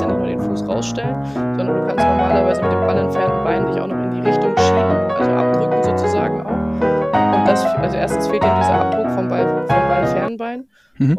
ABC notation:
X:1
M:4/4
L:1/8
Q:"Swing" 1/4=187
K:B
V:1 name="Grand piano"
[DB]6- [DB] z | z2 [DFA] B [Beg] f [GBe] d | [FAc] [Ace]2 [FAc]2 [EFA]2 z | z2 [B,DG] A [Acf] e d c |
[DFB] [FBd]2 [DFB]2 G2 z | z2 [D=GB] c [dfa] ^g [^Bdf] e | z2 [EGB] c [efa] g [Acf] e | z2 [DFA] B [c^eg] e d c |]
V:2 name="Grand piano" clef=bass
[B,,,B,,]2 [G,,,G,,]2 [A,,,A,,]2 [C,,C,]2 | [B,,D]2 [D,F,B,]2 [E,,G,]2 [E,G,B,]2 | [F,,A,]2 [C,F,A,]2 C,,2 [C,F,A,]2 | [B,,D]2 [D,F,]2 [F,,A,]2 [E,F,A,]2 |
B,,2 [D,F,B,]2 F,,2 [D,F,B,]2 | [D,,=G,]2 [D,G,A,]2 [^G,,^B,]2 [F,^G,B,]2 | [C,,E,]2 [E,G,C]2 [F,,A,]2 [E,F,C]2 | [B,,D]2 [D,F,B,]2 [C,,^E,]2 [C,E,B,]2 |]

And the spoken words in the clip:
ja nicht nur den Fuß rausstellen, sondern du kannst normalerweise mit dem ballentfernten Bein dich auch noch in die Richtung schieben, also abdrücken sozusagen auch. Und das, also erstens fehlt ihm dieser Abdruck vom Ball, vom Ballfernbein Mhm.